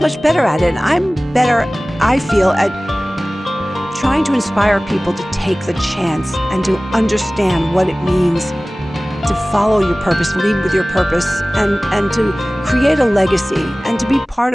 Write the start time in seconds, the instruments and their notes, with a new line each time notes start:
Already playing: clean electric guitar A#3 D#4 A#4
0.00 fingered electric bass D3, clean electric guitar F3 D#5, closed hi-hat
0.29 fingered electric bass A#2, clean electric guitar D#3 C5, closed hi-hat
0.58 fingered electric bass D2, clean electric guitar D3 F#3 A4, kick, closed hi-hat
0.62 clean electric guitar C4 F#4 A4
0.88 clean electric guitar F#4, closed hi-hat
1.16 fingered electric bass D3, clean electric guitar F#3 C4, kick, closed hi-hat
1.44 clean electric guitar F#4 C5, closed hi-hat, high tom
1.59 fingered electric bass A1, snare
1.73 clean electric guitar A2 C4 D5, snare, closed hi-hat
1.88 fingered electric bass A1, snare
2.02 fingered electric bass D3, clean electric guitar F#4 A4, kick, closed hi-hat
2.17 snare
2.29 overdriven electric guitar G2 D3 G3 A#3 D4, clean electric guitar G2 G4 F5, fingered electric bass G2, glockenspiel F6, kick, closed hi-hat
2.45 clean electric guitar A#4
2.59 overdriven electric guitar A#3 D4, clean electric guitar D4, closed hi-hat
2.63 overdriven electric guitar G3
2.74 fingered electric bass G2, clean electric guitar F4
2.88 overdriven electric guitar D3 G3 A#3, clean electric guitar G3 A#4 D5, glockenspiel D6, kick, closed hi-hat
2.92 overdriven electric guitar D4
3.16 fingered electric bass G2, overdriven electric guitar G3 A#3 D4, clean electric guitar D4 A#4, snare, closed hi-hat
3.32 clean electric guitar F4
3.45 clean electric guitar D3 A#3 C5, overdriven electric guitar D3 G3 A#3, glockenspiel D6, closed hi-hat
3.49 overdriven electric guitar D4
3.60 fingered electric bass G2
3.75 overdriven electric guitar G3 A#3 D4, clean electric guitar F4 A#4, glockenspiel C6, closed hi-hat
4.03 overdriven electric guitar G2 D3 G3 A#3 D4, fingered electric bass G2, clean electric guitar G2 A#4 D5, glockenspiel A#5, kick, closed hi-hat
4.31 overdriven electric guitar G3 A#3 D4, clean electric guitar F4, closed hi-hat
4.46 fingered electric bass G2
4.60 overdriven electric guitar D3 G3 A#3 D4, clean electric guitar G3 A#4 D5, kick, closed hi-hat
4.88 fingered electric bass G2, overdriven electric guitar G3 A#3 D4, clean electric guitar D4 C5, snare, closed hi-hat
5.02 clean electric guitar F4
5.17 clean electric guitar D3 A#3 A#4, overdriven electric guitar D3 G3 A#3 D4, closed hi-hat
5.32 fingered electric bass G2
5.47 overdriven electric guitar A#3 D4, clean electric guitar F4 C5, closed hi-hat
5.51 overdriven electric guitar G3
5.74 fingered electric bass C2, clean electric guitar C3 G3 A#3 D#4 A#4 D#5, overdriven electric guitar C3 G3 C4 D#4, kick, closed hi-hat
5.79 glockenspiel D#6
6.03 overdriven electric guitar G3 C4 D#4, clean electric guitar D#4, closed hi-hat
6.18 fingered electric bass C2
6.33 overdriven electric guitar C3 G3 C4 D#4, clean electric guitar G3 A#4 C5, kick, closed hi-hat
6.37 glockenspiel C6
6.62 fingered electric bass C2, overdriven electric guitar G3 C4 D#4, clean electric guitar D#4 A#4, snare, closed hi-hat
6.90 clean electric guitar G2 A#3 C5, overdriven electric guitar C3 G3 C4 D#4, closed hi-hat
7.06 fingered electric bass C#2
7.19 overdriven electric guitar G3 C4 D#4, clean electric guitar D#4 A#4, glockenspiel A#5, closed hi-hat
7.48 fingered electric bass D2, overdriven electric guitar D3 A3 C4 F#4, clean electric guitar D3 G4 D5, glockenspiel A5, kick, closed hi-hat
7.63 clean electric guitar A4
7.76 overdriven electric guitar A3 C4 F#4, clean electric guitar F#4, closed hi-hat
7.92 fingered electric bass D2
8.06 overdriven electric guitar D3 A3 C4 F#4, clean electric guitar F#3 G4 D5, kick, closed hi-hat
8.22 clean electric guitar A4
8.35 fingered electric bass D2, overdriven electric guitar C4 F#4, clean electric guitar F#4 C5, snare, closed hi-hat
8.39 overdriven electric guitar A3
8.52 snare
8.64 clean electric guitar A2 A#3 A4, overdriven electric guitar D3 A3 C4 F#4, closed hi-hat
8.79 fingered electric bass D2, clean electric guitar C4, mid tom
8.94 overdriven electric guitar A3 C4 F#4, clean electric guitar F#4 C5, snare, closed hi-hat
9.11 snare
9.22 fingered electric bass G1, overdriven electric guitar G2 D3 G3 A#3 D4, clean electric guitar G2 A#4 F5, glockenspiel D6, kick, closed hi-hat
9.51 overdriven electric guitar G3 A#3 D4, clean electric guitar F4, closed hi-hat
9.67 fingered electric bass G1
9.81 overdriven electric guitar D3 G3 A#3 D4, clean electric guitar G3 A#4 D5, glockenspiel F6, kick, closed hi-hat
10.09 fingered electric bass G1, overdriven electric guitar G3 A#3 D4, clean electric guitar F4 A#4, glockenspiel G6, snare, closed hi-hat
10.38 overdriven electric guitar D3 G3 A#3 D4, clean electric guitar D3 A#3 C5, glockenspiel A6, closed hi-hat
10.53 fingered electric bass G1
10.67 overdriven electric guitar G3 A#3 D4, clean electric guitar D4 A#4, glockenspiel G6, closed hi-hat
10.80 clean electric guitar F4
10.95 fingered electric bass G1, overdriven electric guitar G2 D3 G3 A#3 D4, clean electric guitar G2 A#4 D5, glockenspiel F6, kick, closed hi-hat
11.24 overdriven electric guitar G3 A#3 D4, clean electric guitar F4, glockenspiel G6, closed hi-hat
11.39 fingered electric bass G1
11.53 overdriven electric guitar D3 G3 A#3 D4, clean electric guitar G3 A#4 D5, glockenspiel F6, kick, closed hi-hat
11.82 fingered electric bass G1, overdriven electric guitar G3 A#3 D4, clean electric guitar F4 C5, glockenspiel D6, snare, closed hi-hat
12.10 clean electric guitar D3 A#3 A#4, overdriven electric guitar D3 G3 A#3, closed hi-hat
12.15 overdriven electric guitar D4
12.26 fingered electric bass B1
12.39 overdriven electric guitar A#3 D4, clean electric guitar F4 C5, closed hi-hat
12.43 overdriven electric guitar G3
12.66 fingered electric bass C2, overdriven electric guitar C3 G3 C4 D#4, clean electric guitar C3 G4 D#5, glockenspiel G6, kick, closed hi-hat
12.84 clean electric guitar A#4
12.96 overdriven electric guitar G3 C4 D#4, clean electric guitar D#4, closed hi-hat
13.12 fingered electric bass C2
13.24 overdriven electric guitar C3 G3 C4 D#4, clean electric guitar C5, kick, closed hi-hat
13.28 clean electric guitar G3 A#4, glockenspiel D#6
13.53 fingered electric bass C2, clean electric guitar A2 A#4, overdriven electric guitar G3 C4 D#4, snare, closed hi-hat
13.81 clean electric guitar A#2, overdriven electric guitar C3 G3 C4 D#4, glockenspiel A#5, closed hi-hat
13.85 clean electric guitar C5
13.99 fingered electric bass C2
14.10 overdriven electric guitar G3 C4 D#4, clean electric guitar A#4, glockenspiel C6, closed hi-hat
14.15 clean electric guitar C3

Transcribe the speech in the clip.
much better at it. And I'm better, I feel, at trying to inspire people to take the chance and to understand what it means to follow your purpose, lead with your purpose, and, and to create a legacy and to be part